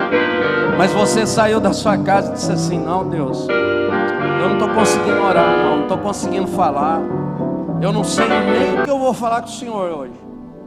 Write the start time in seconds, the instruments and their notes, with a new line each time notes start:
0.10 upright piano G2 B3, saxophone section F3 A#3 D#4 B4
0.39 saxophone section F3 B3 D#4 A#4, upright piano G3 B3 D#4 F4
0.64 upright piano D#2, saxophone section A#4
0.68 upright piano G3, saxophone section B4
0.72 saxophone section F3 D#4 A#4
0.97 upright piano G3 B3 D#4 F4
1.26 upright piano C2
1.56 upright piano A#3 C4 D4 D#4
1.86 upright piano G1 G2
2.14 upright piano A#3 C4 D4 D#4
2.43 upright piano A1 A2
2.72 upright piano A3 C4 G4
3.01 upright piano D2 F#3
3.29 upright piano C4 D4 D#4 F#4
3.49 saxophone section G3 D4 F4 A#4
3.59 upright piano G2
3.88 saxophone section F3 A#3 D4 G4, upright piano G3 A#3 F4
4.18 upright piano D2, saxophone section G3 A#3 D4 F4
4.48 upright piano G3 A#3 F4
4.66 saxophone section F3 A#3 D4 G4
4.77 upright piano A#1, saxophone section F3 B3 D4 G#4
5.06 upright piano G#3 A#3 B3 D4, saxophone section G#3 D4 F4 A#4
5.36 upright piano F1 F2, saxophone section B3 F4 G#4 D5
5.64 upright piano G#3 A#3 B3 D4
5.94 upright piano D#2
6.23 upright piano G3 C4 D4 D#4 F4
6.53 upright piano A#1
6.81 upright piano G3 C4 D4 D#4 F4
7.10 upright piano D2 F#3
7.39 upright piano F#3 C4 D4 E4
7.69 upright piano A1
7.97 upright piano F#3 C4 D4 E4
8.18 saxophone section C4 F#4 A4 D5
8.26 upright piano G2 B3, saxophone section A3 D4 F#4 B4
8.47 saxophone section F#3 B3 D4 A4
8.56 upright piano G3 A3 B3 F#4
8.76 saxophone section D3 A3 B3 G4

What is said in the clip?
mas você saiu da sua casa e disse assim: Não, Deus, eu não estou conseguindo orar, não, não estou conseguindo falar, eu não sei nem o que eu vou falar com o Senhor hoje,